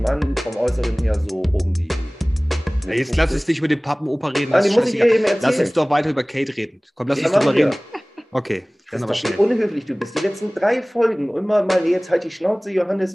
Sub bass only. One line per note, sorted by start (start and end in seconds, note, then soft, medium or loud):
0.00 0.15 A1 loud
0.22 0.35 A1 medium
0.68 0.94 A1 medium
0.99 1.24 D2 loud
1.44 1.83 E2 loud
2.21 2.60 D2 loud
2.67 2.80 C#2 loud
3.13 3.39 E1 loud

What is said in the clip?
Mann vom Äußeren her so um die. Ja, jetzt lass uns nicht über den Pappenoper reden. Nein, muss ich eben lass uns doch weiter über Kate reden. Komm, lass uns darüber reden. Okay, dann aber schnell. Wie unhöflich du bist. Die letzten drei Folgen immer mal, nee, jetzt halt die Schnauze, Johannes